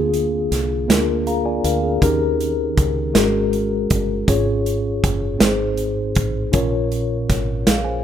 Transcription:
0.00 0.47 D2 medium
0.00 0.85 D3 medium
0.00 0.59 A#3 medium
0.00 0.59 D4 medium
0.00 0.60 F4 medium
0.00 0.63 G#4 medium
0.14 closed hi-hat soft
0.51 0.86 C2 medium
0.51 snare soft
0.51 closed hi-hat medium
0.88 1.60 D2 medium
0.88 1.72 A#3 medium
0.88 1.27 D4 medium
0.88 1.27 F4 medium
0.88 1.27 A#4 medium
0.88 snare loud
0.88 closed hi-hat medium
1.27 1.45 G#4 soft
1.27 1.45 F5 medium
1.27 1.44 A#5 medium
1.27 closed hi-hat soft
1.45 1.64 F4 medium
1.45 1.63 D5 medium
1.45 1.63 G#5 medium
1.64 1.99 D2 medium
1.64 1.83 D4 medium
1.64 1.83 A#4 medium
1.64 1.99 F5 medium
1.64 closed hi-hat medium
1.83 2.19 C4 soft
1.83 2.19 G#4 medium
2.01 2.73 D#2 medium
2.01 3.11 D#3 medium
2.01 2.85 C#4 medium
2.01 2.85 D#4 medium
2.01 2.86 G4 medium
2.01 2.86 A#4 medium
2.01 kick medium
2.01 closed hi-hat medium
2.41 closed hi-hat soft
2.77 3.12 C#2 medium
2.77 kick medium
2.77 closed hi-hat medium
3.13 3.86 G#1 medium
3.13 4.23 G#3 medium
3.13 3.21 C4 medium
3.13 3.98 F#4 medium
3.13 3.98 G#4 medium
3.13 3.98 A#4 medium
3.13 snare loud
3.13 closed hi-hat loud
3.20 4.01 C#4 medium
3.53 closed hi-hat soft
3.90 4.25 G1 medium
3.90 kick medium
3.90 closed hi-hat medium
4.28 4.99 G#1 medium
4.28 5.37 G#2 medium
4.28 5.11 C#4 medium
4.28 5.11 F4 medium
4.28 5.11 G#4 medium
4.28 5.12 C#5 medium
4.28 kick medium
4.28 closed hi-hat medium
4.66 closed hi-hat soft
5.04 5.38 F#1 medium
5.04 kick medium
5.04 closed hi-hat medium
5.39 6.12 G#1 medium
5.39 6.49 G#2 medium
5.39 6.23 C4 medium
5.39 6.23 D#4 medium
5.39 6.24 G#4 medium
5.39 6.24 C5 medium
5.39 snare loud
5.39 closed hi-hat medium
5.77 closed hi-hat soft
6.15 6.51 A1 medium
6.15 kick medium
6.15 closed hi-hat medium
6.52 7.25 A#1 medium
6.52 7.62 A#2 medium
6.52 7.36 C#4 medium
6.52 7.36 F4 medium
6.52 7.37 A#4 medium
6.52 7.37 C#5 medium
6.52 kick medium
6.52 closed hi-hat medium
6.92 closed hi-hat soft
7.30 7.64 G#1 medium
7.30 kick medium
7.30 snare soft
7.30 closed hi-hat medium
7.67 8.04 A#1 medium
7.67 7.85 G#4 soft
7.67 7.84 F5 medium
7.67 snare loud
7.67 closed hi-hat loud
7.84 8.03 C5 soft
7.84 8.03 G#5 medium

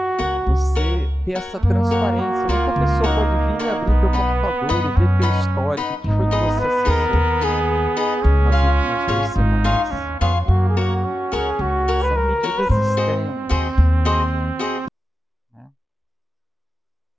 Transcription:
0.00 1.03 F#4 medium
0.18 0.38 C#2 medium
0.18 0.35 F#4 medium
0.18 0.36 A#4 medium
0.18 0.36 C#5 medium
0.18 0.36 F#5 medium
0.47 1.22 C#2 medium
0.75 0.93 F#4 medium
0.75 0.93 A#4 medium
0.75 0.93 C#5 medium
0.75 0.94 F#5 medium
1.35 1.52 F#4 medium
1.35 1.52 A#4 medium
1.35 1.52 C#5 medium
1.35 1.52 F#5 medium
1.56 1.65 A3 soft
1.63 2.18 F#2 medium
1.63 3.90 A#3 medium
1.63 2.21 A#3 medium
1.91 2.08 F#4 medium
1.91 2.08 A#4 medium
1.91 2.08 C#5 medium
1.91 2.08 F#5 medium
2.20 2.51 F#4 medium
2.48 2.66 C#2 medium
2.48 3.08 F4 medium
2.48 2.65 F#4 medium
2.48 2.65 A#4 medium
2.48 2.65 C#5 medium
2.48 2.65 F#5 medium
2.76 3.48 C#2 loud
3.04 3.60 D#4 medium
3.04 3.20 F#4 medium
3.04 3.20 A#4 medium
3.04 3.20 C#5 medium
3.04 3.21 F#5 medium
3.59 4.17 D#4 medium
3.59 3.76 F#4 medium
3.59 3.76 A#4 medium
3.59 3.76 C#5 medium
3.59 3.76 F#5 medium
3.87 4.41 B1 medium
3.87 4.98 B3 loud
4.13 5.24 B3 medium
4.13 4.30 D#4 medium
4.13 4.30 B4 medium
4.13 4.31 D#5 medium
4.13 4.31 F#5 medium
4.69 4.87 F#2 medium
4.69 4.85 D#4 medium
4.69 4.85 B4 loud
4.69 4.86 D#5 medium
4.69 4.86 F#5 loud
4.96 5.67 F#2 medium
4.96 5.79 C#4 medium
5.22 5.39 D#4 medium
5.22 5.39 B4 medium
5.22 5.39 D#5 loud
5.22 5.40 F#5 loud
5.77 5.93 D#4 medium
5.77 5.94 B4 medium
5.77 5.94 D#5 medium
5.77 5.94 F#5 medium
6.04 6.58 G#1 medium
6.04 8.24 B3 loud
6.04 6.61 D#4 medium
6.31 6.48 D#4 medium
6.31 6.48 G#4 medium
6.31 6.48 B4 medium
6.31 6.48 D#5 medium
6.59 6.91 B4 loud
6.85 7.04 D#2 medium
6.85 7.02 D#4 medium
6.85 7.02 G#4 medium
6.85 7.02 B4 medium
6.85 7.03 D#5 loud
6.90 7.46 A#4 medium
7.13 7.85 D#2 loud
7.41 7.58 D#4 medium
7.41 7.58 G#4 medium
7.41 7.98 G#4 medium
7.41 7.58 B4 medium
7.41 7.58 D#5 medium
7.96 8.13 D#4 medium
7.96 8.13 G#4 medium
7.96 8.49 G#4 medium
7.96 8.13 B4 loud
7.96 8.13 D#5 medium
8.22 8.79 C#2 loud
8.22 9.34 C#4 loud
8.52 9.59 F4 medium
8.52 8.68 F4 medium
8.52 8.68 G#4 medium
8.52 8.69 C#5 medium
8.52 8.69 F5 medium
9.08 9.25 G#1 medium
9.08 9.24 F4 medium
9.08 9.24 G#4 medium
9.08 9.24 C#5 medium
9.08 9.25 F5 medium
9.35 9.72 G#1 loud
9.35 9.93 D#4 medium
9.64 9.81 F4 medium
9.64 9.81 G#4 medium
9.64 9.81 C#5 medium
9.64 9.81 F5 medium
9.91 10.18 D#2 medium
9.91 10.20 C#4 medium
10.21 10.45 F2 medium
10.21 10.33 B3 medium
10.21 10.37 F4 medium
10.21 10.37 G#4 medium
10.21 10.37 C#5 medium
10.21 10.38 F5 medium
10.47 11.03 F#2 medium
10.47 11.06 A#3 medium
10.47 10.68 F#4 medium
10.69 10.79 G#4 medium
10.77 10.93 F#4 medium
10.77 11.34 F#4 medium
10.77 10.93 A#4 medium
10.77 10.93 C#5 medium
10.77 10.93 F#5 medium
11.05 12.44 C#4 medium
11.32 11.50 C#2 medium
11.32 11.48 F#4 medium
11.32 11.63 G#4 medium
11.32 11.49 A#4 medium
11.32 11.49 C#5 medium
11.32 11.49 F#5 medium
11.59 12.31 C#2 medium
11.59 12.04 F#4 medium
11.88 12.04 F#4 medium
11.88 12.04 A#4 medium
11.88 12.04 C#5 medium
11.88 12.04 F#5 medium
12.02 12.18 B4 medium
12.16 12.60 A#4 loud
12.43 12.59 F#4 medium
12.43 12.59 A#4 medium
12.43 12.59 C#5 medium
12.43 12.59 F#5 medium
12.58 12.70 B4 medium
12.69 13.23 G#2 medium
12.69 14.83 C4 medium
12.69 13.20 C5 medium
12.97 13.13 F#4 medium
12.97 13.13 G#4 medium
12.97 13.13 C5 medium
12.97 13.14 D#5 medium
13.49 13.68 D#2 medium
13.49 13.66 F#4 medium
13.49 13.67 G#4 medium
13.49 13.67 C5 medium
13.49 13.67 D#5 loud
13.78 14.49 D#2 loud
14.05 14.22 F#4 medium
14.05 14.22 G#4 medium
14.05 14.22 C5 loud
14.05 14.22 D#5 medium
14.59 14.76 F#4 medium
14.59 14.77 G#4 medium
14.59 14.77 C5 medium
14.59 14.76 D#5 medium

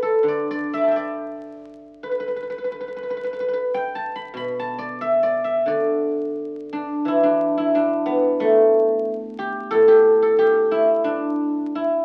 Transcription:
0.00 0.41 G4 medium
0.00 2.22 A4 medium
0.00 1.86 B4 medium
0.00 0.28 D5 medium
0.23 2.34 D3 soft
0.28 0.50 D5 medium
0.51 0.96 D5 medium
0.73 0.91 E5 medium
0.73 1.99 D6 soft
0.81 2.28 A5 soft
0.81 2.16 B5 soft
0.88 2.63 E5 medium
0.88 2.43 G5 soft
0.96 2.81 D5 medium
2.03 2.11 B4 medium
2.11 2.19 B4 soft
2.20 2.27 B4 medium
2.28 2.36 B4 soft
2.36 2.42 B4 soft
2.43 2.49 B4 soft
2.50 2.58 B4 soft
2.58 2.64 B4 soft
2.64 2.71 B4 soft
2.72 2.80 B4 soft
2.81 2.87 B4 soft
2.88 2.96 B4 soft
2.96 3.03 B4 soft
3.03 3.10 B4 soft
3.10 3.16 B4 soft
3.17 3.24 B4 soft
3.24 3.32 B4 medium
3.33 3.40 B4 soft
3.40 3.48 B4 medium
3.48 3.53 B4 soft
3.53 5.58 B4 medium
3.74 5.30 G5 medium
3.95 4.59 A5 medium
4.16 4.36 B5 medium
4.34 5.67 B2 medium
4.34 5.72 B5 medium
4.59 6.04 A5 medium
4.78 5.22 D5 medium
5.01 5.44 E5 medium
5.23 5.67 D5 medium
5.44 7.16 E5 medium
5.66 7.74 D3 soft
5.66 7.52 D5 medium
6.73 7.23 D4 medium
7.05 9.07 E3 medium
7.05 7.57 E4 medium
7.23 7.74 D4 medium
7.58 10.18 E4 medium
7.75 10.55 D4 medium
8.06 11.16 B3 medium
8.40 11.73 A3 medium
9.39 9.87 G4 medium
9.71 11.77 A2 medium
9.71 10.22 A4 loud
9.88 10.38 G4 medium
10.22 12.04 A4 medium
10.39 12.04 G4 loud
10.71 11.75 E4 medium
11.04 12.04 D4 medium
11.75 12.04 E4 medium

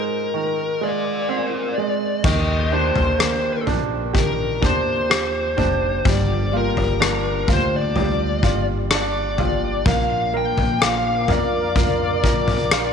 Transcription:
0.00 2.20 G#2 medium
0.00 0.81 G#3 soft
0.00 1.25 D#4 soft
0.00 1.74 A#4 medium
0.34 2.20 D#3 soft
0.81 1.76 G#3 soft
0.81 2.24 D5 medium
1.29 2.21 C4 soft
1.78 2.23 G#3 soft
2.23 2.92 D#2 medium
2.23 2.71 D#3 medium
2.23 6.01 D#3 medium
2.23 2.71 A#3 medium
2.23 2.70 G4 medium
2.23 2.73 D#5 medium
2.23 kick loud
2.23 floor tom medium
2.23 crash medium
2.71 3.17 D#3 soft
2.71 3.18 A#3 soft
2.71 3.19 D4 medium
2.71 3.65 D4 soft
2.71 3.19 G4 medium
2.71 3.63 C5 medium
2.96 3.63 D#2 medium
2.96 floor tom medium
3.18 3.67 D#3 medium
3.18 5.05 A#3 soft
3.18 3.67 A#3 medium
3.18 3.66 D4 medium
3.18 3.64 G4 medium
3.18 cross-stick medium
3.66 4.58 A#1 medium
3.66 4.13 A#3 soft
3.66 4.60 D4 soft
3.66 4.14 D4 soft
3.66 4.14 G4 soft
3.66 floor tom medium
4.13 4.62 D#3 medium
4.13 4.62 A#3 medium
4.13 4.61 D4 medium
4.13 5.08 G4 soft
4.13 4.60 G4 medium
4.13 kick medium
4.13 floor tom medium
4.18 4.65 A#4 medium
4.61 5.54 D#2 medium
4.61 5.59 A#3 soft
4.61 5.56 D4 soft
4.61 5.57 D4 soft
4.61 5.56 G4 soft
4.61 kick medium
4.65 6.11 C5 medium
5.10 6.02 G4 soft
5.10 cross-stick loud
5.56 6.02 F1 medium
5.56 6.04 A#3 soft
5.56 6.03 D4 soft
5.56 6.04 D4 soft
5.56 6.04 G4 soft
5.56 floor tom medium
6.04 6.73 G1 medium
6.04 6.52 G2 medium
6.04 6.52 D3 medium
6.04 6.51 F3 medium
6.04 7.94 G3 medium
6.04 6.51 A#3 medium
6.04 6.51 D4 medium
6.04 6.50 G4 medium
6.04 kick medium
6.04 floor tom medium
6.09 6.56 D5 medium
6.51 6.97 G2 medium
6.51 6.98 D3 soft
6.51 6.98 F3 medium
6.51 6.99 A#3 medium
6.51 6.99 D4 medium
6.51 7.47 F4 soft
6.51 7.00 G4 medium
6.57 7.52 A#4 medium
6.77 7.44 G1 medium
6.77 floor tom medium
6.99 7.47 G2 medium
6.99 7.47 D3 medium
6.99 7.47 F3 medium
6.99 7.47 A#3 medium
6.99 8.87 D4 soft
6.99 7.46 D4 medium
6.99 7.45 G4 medium
6.99 cross-stick medium
7.46 8.39 D2 medium
7.46 7.92 F3 soft
7.46 7.94 A#3 soft
7.46 7.95 D4 soft
7.46 8.43 F4 soft
7.46 7.95 G4 soft
7.46 kick medium
7.46 floor tom medium
7.53 7.75 C5 medium
7.76 8.65 D5 medium
7.94 8.42 F3 medium
7.94 9.82 G3 soft
7.94 8.42 A#3 medium
7.94 8.42 D4 medium
7.94 8.40 G4 medium
7.94 floor tom medium
8.42 9.82 G1 medium
8.42 9.39 F3 soft
8.42 9.38 A#3 soft
8.42 9.38 D4 soft
8.42 9.37 F4 soft
8.42 9.36 G4 soft
8.42 kick medium
8.91 9.83 D4 soft
8.91 cross-stick loud
8.95 9.89 D5 medium
9.37 9.84 F3 soft
9.37 9.84 A#3 soft
9.37 9.85 D4 soft
9.37 9.85 F4 soft
9.37 9.85 G4 soft
9.37 floor tom medium
9.84 10.53 A#1 medium
9.84 10.33 A#2 medium
9.84 10.32 F3 medium
9.84 10.32 A#3 medium
9.84 11.76 A#3 medium
9.84 10.32 D4 medium
9.84 10.31 F4 medium
9.84 12.93 A#4 medium
9.84 11.74 F5 medium
9.84 12.93 D6 medium
9.84 kick loud
9.84 floor tom loud
9.89 10.32 F5 medium
10.32 10.79 A#2 soft
10.32 10.79 F3 medium
10.32 10.80 A#3 medium
10.32 10.80 D4 medium
10.32 10.81 F4 medium
10.32 11.28 A#4 soft
10.37 10.84 G5 medium
10.57 11.25 A#1 medium
10.57 floor tom medium
10.80 11.28 A#2 medium
10.80 11.28 F3 medium
10.80 11.29 A#3 medium
10.80 11.27 D4 medium
10.80 12.68 F4 soft
10.80 11.26 F4 medium
10.80 cross-stick loud
10.84 11.31 F5 medium
11.27 12.20 F2 medium
11.27 11.75 D4 soft
11.27 11.75 F4 soft
11.27 12.22 A#4 soft
11.27 floor tom medium
11.32 12.25 D5 medium
11.75 12.23 F3 medium
11.75 12.24 A#3 medium
11.75 12.93 A#3 soft
11.75 12.23 D4 medium
11.75 12.21 F4 medium
11.75 12.93 G5 medium
11.75 kick medium
11.75 floor tom medium
12.22 12.93 A#1 medium
12.22 12.93 A#3 soft
12.22 12.93 D4 soft
12.22 12.93 F4 soft
12.22 12.93 A#4 soft
12.22 12.93 D5 medium
12.22 kick medium
12.48 floor tom medium
12.71 12.93 F4 medium
12.71 cross-stick loud

